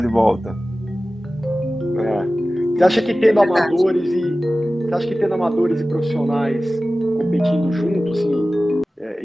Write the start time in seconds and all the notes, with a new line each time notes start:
Already playing: E2
0.09 G3
0.48 B2
0.87 G3
1.25 D3
1.43 C5
1.62 C4
1.81 F4
2.00 G4
2.20 F4
2.39 C4
2.57 F4
2.76 A3
2.95 C5
3.13 C4
3.32 F4
3.48 G4
3.68 F4
3.87 C4
4.05 F4
4.23 D3
4.42 A#4
4.63 A#3
4.81 A4
4.98 A#4
5.16 A4
5.34 A#3
5.52 A4
5.71 D3
5.90 A#4
6.10 A#3
6.27 A4
6.45 A#4
6.64 A4
6.82 A#3
7.01 A4
7.21 F3
7.40 D#5
7.58 D#4
7.77 G#4
7.95 A#4
8.14 G#4
8.33 D#4
8.53 G#4
8.70 C4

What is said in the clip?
de volta. É. Você acha que tendo amadores e você acha que tendo amadores e profissionais competindo junto, assim, é,